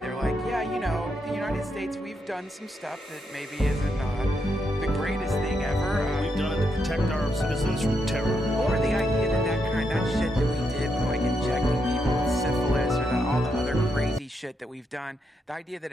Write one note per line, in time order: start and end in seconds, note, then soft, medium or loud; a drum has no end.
0.00 0.09 B1 soft
0.00 1.91 F#3 medium
0.00 0.09 F#3 soft
0.00 0.22 B3 medium
0.00 0.09 B3 soft
0.00 1.87 F#4 medium
0.00 0.22 G4 medium
0.00 1.91 D5 medium
0.00 0.22 G5 medium
0.00 1.87 C#6 soft
0.00 1.44 E6 soft
0.21 0.30 A1 medium
0.21 0.42 D3 medium
0.21 0.42 F#3 medium
0.21 1.90 D4 medium
0.21 1.06 F#4 medium
0.21 1.05 F#5 medium
0.21 taiko medium
0.21 cymbal swell soft
0.42 0.50 A1 soft
0.42 0.51 D3 soft
0.42 0.51 D4 soft
0.64 0.72 A1 soft
0.64 0.73 D3 soft
0.64 0.72 A3 soft
0.85 0.93 A1 medium
0.85 1.05 D3 soft
0.85 1.05 F#3 medium
0.85 taiko medium
1.06 1.14 A1 soft
1.06 1.15 D3 soft
1.06 1.70 D4 medium
1.06 1.14 D4 soft
1.06 1.70 D5 medium
1.28 1.36 A1 soft
1.28 1.36 D3 soft
1.28 1.36 A3 soft
1.48 1.56 A1 medium
1.48 1.69 D3 medium
1.48 1.68 F#3 medium
1.48 taiko medium
1.70 1.91 C#4 medium
1.70 1.91 C#5 soft
3.59 3.68 G1 medium
3.59 7.00 G1 medium
3.59 3.73 G2 medium
3.59 3.68 G2 medium
3.59 6.94 D3 medium
3.59 3.80 D3 medium
3.59 6.94 D3 medium
3.59 6.94 B3 medium
3.59 6.94 D4 medium
3.59 6.94 G4 medium
3.59 6.94 B4 medium
3.59 7.79 B4 medium
3.59 7.79 D5 medium
3.59 5.25 D6 medium
3.59 taiko medium
3.59 impact medium
3.81 3.94 G2 medium
3.81 3.89 G2 soft
3.81 3.90 B3 soft
4.02 4.11 G1 soft
4.02 4.15 G2 medium
4.02 4.10 G2 medium
4.02 4.11 G3 soft
4.23 4.36 G2 medium
4.23 4.32 G2 medium
4.23 4.43 D3 medium
4.23 taiko medium
4.44 4.53 G1 soft
4.44 4.53 G2 medium
4.44 4.57 G3 medium
4.44 4.53 B3 soft
4.65 4.78 G2 medium
4.65 4.74 G2 medium
4.65 4.74 G3 soft
4.87 4.95 G1 medium
4.87 5.00 G2 medium
4.87 4.96 G2 medium
4.87 5.07 D3 medium
4.87 7.37 E6 soft
4.87 taiko medium
5.08 5.21 G3 medium
5.29 5.37 G1 medium
5.29 5.42 G2 medium
5.29 5.38 G2 medium
5.29 5.49 D3 medium
5.29 6.14 B6 medium
5.29 taiko medium
5.50 5.63 G3 medium
5.50 taiko low soft
5.72 5.80 G1 soft
5.72 5.80 G2 soft
5.72 5.85 G2 medium
5.72 5.80 G3 medium
5.72 taiko low medium
5.93 6.01 G2 medium
5.93 6.06 G2 medium
5.93 6.13 D3 medium
5.93 taiko medium
6.14 6.27 G2 medium
6.14 6.77 A6 medium
6.35 6.44 G2 soft
6.35 6.48 G3 medium
6.35 6.44 G3 medium
6.56 6.64 G1 medium
6.56 6.69 G2 medium
6.56 6.65 G2 medium
6.56 6.76 D3 medium
6.77 6.86 G2 soft
6.77 6.90 G3 medium
6.77 6.86 B3 medium
6.77 6.99 G6 medium
6.77 taiko low soft
6.98 10.37 A1 medium
6.98 7.06 A1 medium
6.98 7.11 A2 medium
6.98 7.07 A2 medium
6.98 10.36 C#3 medium
6.98 10.20 C#3 medium
6.98 10.36 E3 medium
6.98 10.32 E3 medium
6.98 7.18 F#3 medium
6.98 10.32 A3 medium
6.98 11.17 E4 medium
6.98 10.36 A4 medium
6.98 10.20 A4 medium
6.98 10.36 E5 medium
6.98 8.64 F#6 medium
6.98 taiko loud
7.20 7.28 A2 soft
7.20 7.33 A2 medium
7.20 7.29 C#4 soft
7.40 7.49 A1 soft
7.40 7.49 A2 medium
7.40 7.54 A2 medium
7.40 7.50 A3 medium
7.40 9.90 F#5 soft
7.40 9.90 F#6 medium
7.62 7.75 A2 medium
7.62 7.70 A2 medium
7.62 7.82 F#3 medium
7.62 taiko medium
7.83 7.91 A1 medium
7.83 7.91 A2 medium
7.83 7.95 A3 medium
7.83 7.92 C#4 soft
7.83 10.37 A4 medium
7.83 10.37 C#5 medium
8.04 8.12 A2 medium
8.04 8.17 A2 medium
8.04 8.12 A3 medium
8.25 8.33 A1 medium
8.25 8.38 A2 medium
8.25 8.33 A2 medium
8.25 8.45 F#3 medium
8.25 10.75 A6 medium
8.25 taiko medium
8.46 8.59 A3 medium
8.67 8.76 A1 medium
8.67 8.80 A2 medium
8.67 8.76 A2 medium
8.67 8.87 F#3 medium
8.67 9.52 E6 medium
8.67 taiko medium
8.88 9.01 A3 medium
8.88 taiko low soft
9.09 9.18 A1 medium
9.09 9.22 A2 medium
9.09 9.18 A2 medium
9.09 9.19 A3 medium
9.09 taiko low medium
9.31 9.43 A2 medium
9.31 9.39 A2 medium
9.31 9.51 F#3 medium
9.31 taiko medium
9.51 9.64 A2 medium
9.51 10.36 A6 loud
9.73 9.81 A2 medium
9.73 9.86 A3 medium
9.73 9.81 A3 medium
9.94 10.02 A1 medium
9.94 10.06 A2 medium
9.94 10.02 A2 medium
9.94 10.14 F#3 medium
9.94 12.44 F#6 soft
10.14 10.23 A2 medium
10.14 10.27 A3 medium
10.14 10.24 C#4 medium
10.14 taiko low soft
10.36 13.76 B1 medium
10.36 10.45 B1 medium
10.36 10.49 B2 loud
10.36 10.44 B2 medium
10.36 10.56 D3 medium
10.36 13.56 F#3 medium
10.36 13.74 F#3 medium
10.36 13.56 B3 medium
10.36 13.73 D4 medium
10.36 13.70 D4 medium
10.36 13.70 F#4 medium
10.36 13.74 F#4 medium
10.36 13.74 B4 medium
10.36 13.73 D5 medium
10.36 13.71 D5 medium
10.36 11.19 F#6 loud
10.36 taiko medium
10.57 10.70 B2 medium
10.57 10.65 B2 medium
10.57 10.66 B3 soft
10.78 10.88 B1 medium
10.78 10.91 B2 medium
10.78 10.87 B2 medium
10.78 10.87 F#3 medium
10.99 11.12 B2 medium
10.99 11.07 B2 medium
10.99 11.19 D3 medium
10.99 taiko medium
11.20 11.29 B1 medium
11.20 11.29 B2 medium
11.20 11.29 B3 medium
11.20 11.33 B3 medium
11.20 13.74 D4 medium
11.20 11.82 F#6 loud
11.42 11.54 B2 medium
11.42 11.50 B2 medium
11.42 11.50 F#3 medium
11.63 11.71 B1 medium
11.63 11.76 B2 medium
11.63 11.71 B2 medium
11.63 11.83 D3 medium
11.63 taiko medium
11.84 11.97 B3 medium
11.84 12.05 G6 medium
12.04 12.14 B1 medium
12.04 12.13 B2 medium
12.04 12.18 B2 loud
12.04 12.25 D3 medium
12.04 12.89 F#6 medium
12.04 taiko medium
12.26 12.39 B3 medium
12.26 taiko low soft
12.47 12.56 B1 medium
12.47 12.56 B2 medium
12.47 12.61 B2 medium
12.47 12.55 F#3 medium
12.47 taiko low medium
12.68 12.76 B2 medium
12.68 12.81 B2 medium
12.68 12.88 D3 medium
12.68 taiko medium
12.89 13.03 B2 medium
12.89 13.51 E6 medium
12.89 14.18 E6 medium
13.11 13.19 B2 medium
13.11 13.19 F#3 medium
13.11 13.24 B3 medium
13.32 13.40 B1 medium
13.32 13.44 B2 medium
13.32 13.40 B2 medium
13.32 13.52 D3 medium
13.53 13.61 B2 medium
13.53 13.66 B3 medium
13.53 13.61 B3 medium
13.53 13.73 F#6 loud
13.53 taiko low soft
13.73 14.18 A1 medium
13.73 13.83 A1 loud
13.73 13.82 A2 medium
13.73 13.87 A2 loud
13.73 14.18 F#3 medium
13.73 13.94 F#3 medium
13.73 14.18 A3 medium
13.73 14.18 D4 loud
13.73 14.18 D4 medium
13.73 13.94 D4 medium
13.73 14.18 F#4 medium
13.73 14.18 A4 loud
13.73 14.18 A4 medium
13.73 14.18 D5 medium
13.73 14.18 F#6 loud
13.73 taiko loud
13.95 14.03 A2 medium
13.95 14.08 A2 medium
13.95 14.04 D4 medium